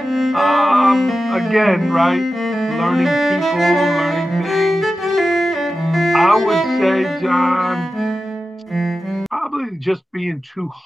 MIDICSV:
0, 0, Header, 1, 2, 480
1, 0, Start_track
1, 0, Key_signature, 0, "major"
1, 0, Tempo, 711744
1, 7, Time_signature, 4, 2, 24, 8
1, 3367, Tempo, 749064
1, 4327, Tempo, 726392
1, 6158, End_track
2, 0, Start_track
2, 0, Title_t, "Cello"
2, 0, Program_c, 0, 42
2, 6, Note_on_c, 0, 60, 106
2, 245, Note_off_c, 0, 60, 0
2, 246, Note_on_c, 0, 62, 86
2, 480, Note_off_c, 0, 62, 0
2, 483, Note_on_c, 0, 60, 100
2, 720, Note_off_c, 0, 60, 0
2, 730, Note_on_c, 0, 58, 92
2, 969, Note_off_c, 0, 58, 0
2, 979, Note_on_c, 0, 57, 98
2, 1094, Note_off_c, 0, 57, 0
2, 1101, Note_on_c, 0, 55, 89
2, 1216, Note_off_c, 0, 55, 0
2, 1219, Note_on_c, 0, 60, 94
2, 1581, Note_off_c, 0, 60, 0
2, 1582, Note_on_c, 0, 58, 87
2, 1699, Note_off_c, 0, 58, 0
2, 1703, Note_on_c, 0, 57, 95
2, 1821, Note_off_c, 0, 57, 0
2, 1828, Note_on_c, 0, 58, 88
2, 1940, Note_on_c, 0, 60, 105
2, 1943, Note_off_c, 0, 58, 0
2, 2058, Note_off_c, 0, 60, 0
2, 2058, Note_on_c, 0, 62, 105
2, 2295, Note_off_c, 0, 62, 0
2, 2298, Note_on_c, 0, 64, 91
2, 2413, Note_off_c, 0, 64, 0
2, 2417, Note_on_c, 0, 65, 108
2, 2531, Note_off_c, 0, 65, 0
2, 2534, Note_on_c, 0, 62, 90
2, 2764, Note_off_c, 0, 62, 0
2, 2773, Note_on_c, 0, 64, 86
2, 2887, Note_on_c, 0, 53, 102
2, 2889, Note_off_c, 0, 64, 0
2, 3003, Note_off_c, 0, 53, 0
2, 3008, Note_on_c, 0, 67, 97
2, 3242, Note_off_c, 0, 67, 0
2, 3251, Note_on_c, 0, 69, 92
2, 3298, Note_off_c, 0, 69, 0
2, 3369, Note_on_c, 0, 67, 96
2, 3481, Note_off_c, 0, 67, 0
2, 3483, Note_on_c, 0, 65, 92
2, 3723, Note_off_c, 0, 65, 0
2, 3723, Note_on_c, 0, 62, 87
2, 3841, Note_on_c, 0, 52, 105
2, 3847, Note_off_c, 0, 62, 0
2, 3966, Note_off_c, 0, 52, 0
2, 3972, Note_on_c, 0, 65, 96
2, 4209, Note_on_c, 0, 67, 92
2, 4210, Note_off_c, 0, 65, 0
2, 4320, Note_on_c, 0, 64, 105
2, 4323, Note_off_c, 0, 67, 0
2, 4439, Note_off_c, 0, 64, 0
2, 4443, Note_on_c, 0, 60, 91
2, 4678, Note_off_c, 0, 60, 0
2, 4685, Note_on_c, 0, 62, 86
2, 4804, Note_on_c, 0, 60, 88
2, 4805, Note_off_c, 0, 62, 0
2, 5040, Note_off_c, 0, 60, 0
2, 5046, Note_on_c, 0, 59, 93
2, 5281, Note_off_c, 0, 59, 0
2, 5293, Note_on_c, 0, 57, 77
2, 5524, Note_off_c, 0, 57, 0
2, 5772, Note_on_c, 0, 53, 91
2, 5992, Note_off_c, 0, 53, 0
2, 6009, Note_on_c, 0, 55, 82
2, 6158, Note_off_c, 0, 55, 0
2, 6158, End_track
0, 0, End_of_file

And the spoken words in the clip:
um, again, right? Learning people, learning things. I would say, John, probably just being too